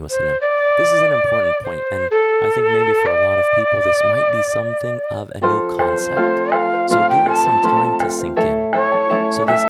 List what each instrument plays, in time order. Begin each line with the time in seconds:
0.10 quena C5
0.41 quena D5
1.64 quena C5
2.11 quena A4
3.06 quena D5
5.42 nylon-string guitar F2, charango A4 C5 F5, bombo low
5.78 charango A4 C5 F5, quena C5, bombo rim, bombo low
5.97 charango C5 F5, bombo low
6.16 nylon-string guitar A3 C4 F4, charango A4 C5 F5, bombo low
6.52 charango A4 C5 F5, quena F5, bombo rim, bombo low
6.71 charango C5 F5
6.89 nylon-string guitar A3 C4 F4, charango A4 C5 F5, quena F5, bombo low
7.10 quena G5
7.26 charango A4 C5 F5, quena A5, bombo rim, bombo low
7.45 charango C5 F5, bombo low
7.63 nylon-string guitar A3 C4 F4, charango A4 C5 F5, bombo low
8.00 charango A4 C5 F5, bombo rim, bombo low
8.19 charango C5 F5
8.36 nylon-string guitar A2, charango E4 A4 C#5 E5 A5, bombo low
8.73 charango E4 A4 E5 A5, quena C#5, bombo rim, bombo low
8.92 charango E4 A4 A5, bombo low
9.09 nylon-string guitar A3 C#4 E4, charango E4 A4 C#5 E5 A5, bombo low
9.47 charango E4 A4 E5 A5, quena E5, bombo rim, bombo low
9.65 charango A5